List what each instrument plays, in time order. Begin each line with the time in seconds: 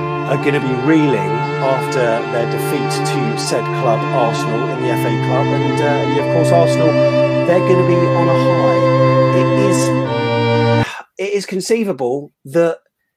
Already playing: cello D3, violin F4 A5, viola F4
0.41 violin G4
0.86 cello D3, violin A4
1.30 viola F4, violin A5
2.18 cello D3, violin G4
2.63 viola F4, violin A5
3.50 cello D3, violin F4
3.93 viola F4, violin A5
4.77 cello C3, viola E4, violin A4 A5
5.24 viola E4, violin A5
6.18 cello C3, violin D5
6.64 viola E4, violin A5
7.49 cello C3, violin C5
7.93 viola E4, violin A5
8.78 cello C3
9.20 viola E4, violin A5
10.08 cello A#2, viola D4, violin A#4 G5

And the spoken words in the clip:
are going to be reeling after their defeat to said club, Arsenal, in the FA Cup. And, uh, you know, of course, Arsenal, they're going to be on a high. It is, it is conceivable that